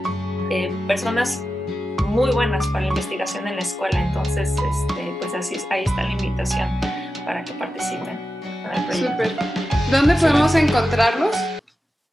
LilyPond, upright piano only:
\new Staff \with { instrumentName = "Upright piano" } { \time 6/8 \key b \dorian \tempo 4. = 62 cis'''2 r4 | cis'''4 d'''8 cis'''4 r8 | gis''4 b''8 cis'''4 r8 | b''4 gis''8 fis''4. |
fis''4. gis''8 fis''8 eis''8 | \key fis \minor gis''4 fis''4. fis''8 | }